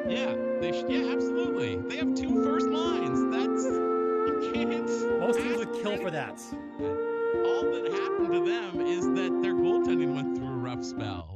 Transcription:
0.05 handpan A#3, native american-style wooden flute C5
0.61 handpan F4
0.88 handpan C4, native american-style wooden flute A#4
1.45 handpan D4
2.01 handpan C4
2.28 handpan A#3 C4
2.34 native american-style wooden flute A4
2.85 handpan F4, native american-style wooden flute G4
3.13 handpan C4
3.43 native american-style wooden flute A4
3.63 native american-style wooden flute C5
3.70 handpan F4, native american-style wooden flute A4
4.27 handpan D4
4.53 handpan A#3 D4, native american-style wooden flute A#4
5.10 handpan G4
5.39 handpan D4
5.95 handpan G4
6.52 handpan D4
6.79 handpan D4, native american-style wooden flute A4
6.92 native american-style wooden flute A#4
7.34 handpan F4
7.62 handpan D4
7.92 native american-style wooden flute G4
8.19 handpan F4, native american-style wooden flute F4
8.75 handpan D4, native american-style wooden flute F4
9.02 handpan C4, native american-style wooden flute G4
9.29 native american-style wooden flute F4
9.58 handpan F4
9.86 handpan C4
10.42 handpan G4
10.97 handpan D4

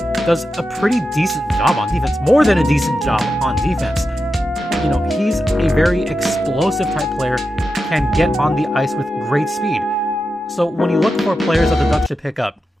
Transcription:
Already playing: tine electric piano G#3 B3 F#4 B4
0.00 upright bass A#1, soft synth lead E5
0.15 finger snap, snare, closed hi-hat, maracas
0.38 maracas
0.53 soft synth lead F#5, closed hi-hat, maracas
0.75 snare, maracas
0.91 soft synth lead G#5, closed hi-hat, maracas
1.12 maracas
1.30 closed hi-hat, maracas
1.50 soft synth lead G#5, kick, snare, maracas
1.67 finger snap, snare, closed hi-hat, maracas
1.88 upright bass B1, maracas
2.04 upright bass D2, soft synth lead F#5, closed hi-hat
2.27 maracas
2.41 tine electric piano G#3 B3 C#4, soft synth lead A#5, closed hi-hat, maracas
2.45 upright bass C#2, tine electric piano D#4 B4
2.52 tine electric piano E3
2.65 maracas
2.82 closed hi-hat
3.01 upright bass B1, soft synth lead G#5, maracas
3.19 finger snap, snare, closed hi-hat, maracas
3.41 maracas
3.57 kick, closed hi-hat, maracas
3.77 soft synth lead E5, snare, maracas
3.96 kick, closed hi-hat, maracas
4.17 maracas
4.34 soft synth lead F5, kick, closed hi-hat, maracas
4.56 snare, maracas
4.70 upright bass C#2, tine electric piano G#3 C#4 D#4 F4 B4, finger snap, snare, closed hi-hat, maracas
4.93 upright bass D#2, maracas
5.10 soft synth lead D#5, closed hi-hat
5.31 upright bass G1, maracas
5.45 upright bass F#1, tine electric piano G#3 C#4 E4, kick, closed hi-hat, maracas
5.49 tine electric piano F#4 A#4
5.69 maracas
5.86 kick, closed hi-hat
6.07 upright bass G#1, soft synth lead E5, maracas
6.23 finger snap, snare, closed hi-hat, maracas
6.45 maracas
6.61 soft synth lead F#5, closed hi-hat, maracas
6.83 snare, maracas
6.99 soft synth lead G#5, closed hi-hat, maracas
7.20 maracas
7.38 closed hi-hat, maracas
7.58 soft synth lead G#5, kick, snare, maracas
7.75 finger snap, snare, closed hi-hat, maracas
7.96 upright bass A#1, maracas
8.11 upright bass B1, tine electric piano G#3 C#4 D#4, kick, closed hi-hat
8.16 tine electric piano F#4 B4
8.34 soft synth lead F#5, maracas
8.52 soft synth lead G#5
10.78 tine electric piano G#3 C4 D#4 F#4 A#4
11.02 snare
11.19 snare
11.40 snare
11.54 upright bass C#2, tine electric piano G#3 A#3 C#4, soft synth lead F#5, kick, closed hi-hat, crash
11.58 tine electric piano E4 A#4
11.93 kick, closed hi-hat

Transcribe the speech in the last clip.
does a pretty decent job on defense, more than a decent job on defense. You know, he's a very explosive type player, can get on the ice with great speed. So when you look for players that the Ducks should pick up,